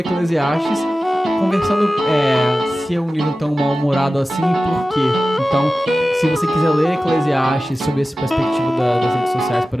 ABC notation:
X:1
M:4/4
L:1/16
Q:1/4=124
K:A
V:1 name="Tenor saxophone"
z4 E4 F2 E2 G4 | A8 z8 | z4 F4 A4 c4 | B4 G4 F6 z2 |
z4 E4 F6 F2 |]
V:2 name="Clean electric guitar"
[A,CFA] z2 [A,CFA] z [A,CFA] [A,CFB] z3 [A,CFA] z2 [A,CFA] z2 | [A,CFB] z2 [A,CFB] z [A,CFA] [A,CFA] z3 [A,CFA] z2 [A,CFA] [A,CFA] z | [F,B,DA] z2 [F,B,DA] z [F,B,DA] [F,B,DB] z3 [F,B,DA] z2 [F,B,DA]2 z | [E,B,DB] z2 [E,B,DB] z [E,B,DG] [E,B,DG] z3 [E,B,DG] z2 [E,B,DG] [E,B,DG] z |
[A,CFA] z2 [A,CFA] z [A,CFA] [A,CFB] z3 [A,CFA] z2 [A,CFA]2 z |]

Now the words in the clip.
Eclesiastes, conversando é, se é um livro tão mal-humorado assim e por quê. Então, se você quiser ler Eclesiastes sob essa perspectiva da- das redes sociais, por